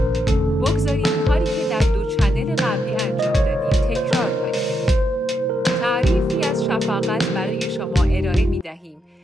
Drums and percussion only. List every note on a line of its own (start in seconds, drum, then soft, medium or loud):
0.15 closed hi-hat soft
0.27 kick medium
0.27 closed hi-hat medium
0.66 closed hi-hat medium
0.88 closed hi-hat soft
1.05 finger snap medium
1.05 snare loud
1.05 closed hi-hat medium
1.27 kick medium
1.46 open hi-hat soft
1.80 kick loud
1.80 closed hi-hat medium
2.19 kick medium
2.19 closed hi-hat medium
2.58 finger snap medium
2.58 snare loud
2.58 closed hi-hat medium
2.99 closed hi-hat medium
3.22 closed hi-hat soft
3.35 kick medium
3.35 closed hi-hat medium
3.72 kick medium
3.72 closed hi-hat medium
3.95 closed hi-hat soft
4.13 finger snap medium
4.13 snare loud
4.13 closed hi-hat medium
4.54 open hi-hat soft
4.88 kick loud
4.88 closed hi-hat medium
5.29 closed hi-hat medium
5.65 finger snap medium
5.65 snare loud
5.65 closed hi-hat medium
6.03 kick medium
6.03 snare soft
6.03 closed hi-hat medium
6.30 closed hi-hat soft
6.43 closed hi-hat medium
6.81 closed hi-hat medium
7.03 closed hi-hat soft
7.20 finger snap medium
7.20 snare loud
7.20 closed hi-hat medium
7.61 closed hi-hat medium
7.96 kick loud
7.96 closed hi-hat medium
8.34 kick medium
8.34 closed hi-hat medium